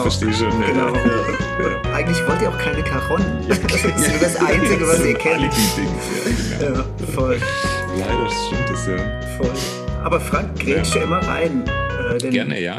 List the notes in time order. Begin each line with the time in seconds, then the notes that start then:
0.05 F#1 F#2, kick, snare
0.28 A#4, snare
0.39 snare
0.50 F#3 A#3 C#4 E4 F#4 A4 C#5, kick, snare, hi-hat pedal
0.72 C#4 F#4 A#4, snare
0.94 G#1 G#2 C#5, kick, snare
1.17 snare
1.29 snare
1.33 C5
1.39 A#1 A#2 C#5, kick, snare, hi-hat pedal
1.62 snare
1.84 B1 B2 F#4 A#4 C#5 D#5, kick, snare
2.06 B4, snare
2.11 D#5
2.28 B1 B2 D#3 C#4 F#4 A4, kick, snare, hi-hat pedal
2.51 B4, snare
2.73 C#2 F#2 C#5, kick, snare
2.96 snare
3.17 D#2 B2 D#3 C#4 F#4, kick, snare, hi-hat pedal
3.40 C#4 F#4, snare
3.62 E2 F#4 B4 D#5, kick, snare
3.84 E5, snare
3.88 G#4
3.97 snare
4.07 E3 G#3 B3 E4, kick, snare, hi-hat pedal
4.29 B3 E4, snare
4.52 B1 G#2 C#5, kick, snare
4.74 B4, snare
4.96 A2, kick, snare, hi-hat pedal
5.20 A4, snare
5.41 B1 B2 G#4 B4 E5, kick, snare
5.64 F#4 D#5, snare
5.75 snare
5.85 F#3 B3 D#4 F#4, kick, snare, hi-hat pedal
6.07 D#4 F#4, snare
6.29 A1 A2, kick, snare
6.53 snare
6.74 G#1 G#2, kick, snare, hi-hat pedal
6.97 snare
7.19 F#1 F#2, kick, snare
7.42 C#5, snare
7.64 F#1 F#3 A#3 C#4 F#4 B4 C#5, kick, snare, hi-hat pedal
7.87 C#4 F#4 A#4, snare
8.09 G#1 G#2 A#4, kick, snare
8.31 A#4, snare
8.52 A#1 A#2 C#5, kick, snare, hi-hat pedal
8.74 D#5, snare
8.98 B1 B2, kick, snare
9.20 snare
9.43 F#3 B3 D#4 F#4 B4 C#5, kick, snare, hi-hat pedal
9.66 snare
9.72 D#5
9.88 C#2 G#2, kick, snare
10.11 snare
10.33 D#2 F#2, kick, snare, hi-hat pedal
10.55 snare
10.66 snare
10.77 E2 F#4 B4 E5, kick, snare
10.92 D#5
11.00 E5, snare
11.05 G#4
11.21 E3 G#3 B3 E4, kick, snare, hi-hat pedal
11.44 B3 E4, snare
11.66 B1 F#2 C#5, kick, snare
11.89 B4, snare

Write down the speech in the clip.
verstehe schon. Genau. Eigentlich wollt ihr auch keine Cajon. Das ist nur das Einzige, was so ihr kennt. Genau. Ja, voll. Leider stimmt es, ja. Voll. Aber Frank grätscht ja. immer rein. Äh, Gerne, ja.